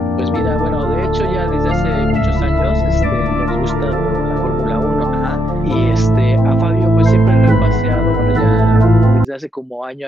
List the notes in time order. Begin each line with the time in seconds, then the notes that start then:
Already playing: F2 A#3 D4
0.36 D1 D2 A4
0.60 D4
0.82 F4
1.04 A3
1.27 F3
1.49 D4
1.71 F3 F5
1.93 A3
2.16 C#1 C#2 E5
2.37 E4
2.59 A3
2.81 E3
3.04 D1 D2 D5
3.27 D4
3.48 F4 A#4
3.71 A3
3.93 F3 A4
4.16 D4
4.39 F3
4.61 A3
4.83 D4
5.05 C4
5.28 D4
5.50 F3
5.72 A1 A2 E4
5.94 A3
6.17 E3
6.38 C4
6.61 A3
6.83 E3
7.06 A3 C5
7.28 C4
7.49 G#1 G#2 B4
7.72 B3
7.93 E4
8.16 B3
8.37 A1 A2 A4
8.60 A3
8.82 E3 F4
9.04 C4